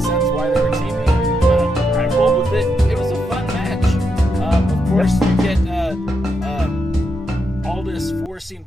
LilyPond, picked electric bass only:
\new Staff \with { instrumentName = "Picked electric bass" } { \clef bass \time 4/4 \key c \lydian \tempo 4 = 87 bes,,8. a,,8. bes,,8 f,8 bes,,4 fis,,8 | g,,8. a,,8. g,,8 r16 g,16 fis,16 d,8 b,,16 b,,8 | c,8 r16 c,8. d,4 b,,4 aes,,8 | }